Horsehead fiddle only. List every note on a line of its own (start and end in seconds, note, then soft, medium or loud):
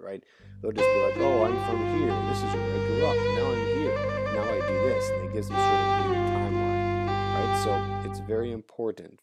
0.78 1.15 C5 medium
1.18 1.43 F4 medium
1.41 1.74 G4 medium
1.72 2.11 F4 medium
2.10 2.55 G4 medium
2.53 3.00 A#4 medium
3.00 3.13 B4 medium
3.13 3.27 A#4 medium
3.27 3.40 B4 medium
3.40 3.88 A#4 medium
3.87 3.97 C5 medium
3.96 4.05 D5 medium
4.03 4.10 C5 medium
4.09 4.19 D5 medium
4.17 4.27 C5 medium
4.26 4.36 D5 medium
4.34 4.44 C5 medium
4.43 4.51 D5 medium
4.49 4.62 C5 medium
4.60 4.69 D5 medium
4.68 5.12 C5 medium
5.52 6.00 G4 medium
5.99 6.50 F4 medium
6.51 7.09 F4 medium
7.07 8.04 G4 medium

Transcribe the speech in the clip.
right? They'll just be like, "Oh, I'm from here. This is where I grew up. Now I'm here. Now I do this," and they give some sort of weird timeline, right? So it's very important,